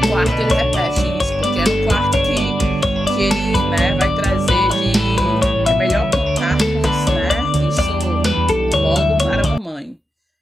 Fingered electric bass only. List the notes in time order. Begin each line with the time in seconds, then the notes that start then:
Already playing: B1
0.26 B2
0.62 B1
0.96 B1
1.20 G1
1.56 G1
1.90 G2
2.26 G1
2.61 G1
2.84 G1
3.20 G1
3.54 G2
3.89 G1
4.25 G1
4.49 A1
4.85 A1
5.19 A2
5.55 A1
5.90 C#2
6.13 D2
6.50 D2
6.84 D3
7.20 D2
7.54 D2
7.77 E2
8.37 E2
8.49 B1
8.72 D2
9.32 A1
9.44 D2